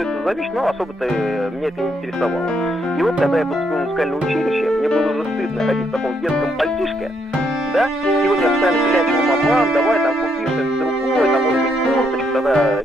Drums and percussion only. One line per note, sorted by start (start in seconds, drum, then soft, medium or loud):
1.10 frame drum medium
2.14 frame drum soft
3.18 frame drum medium
4.21 frame drum medium
5.25 frame drum soft
6.29 frame drum medium
7.34 frame drum medium
8.38 frame drum soft
9.43 frame drum medium
10.47 frame drum medium
11.51 frame drum soft
11.86 frame drum soft
12.21 frame drum soft
12.55 frame drum medium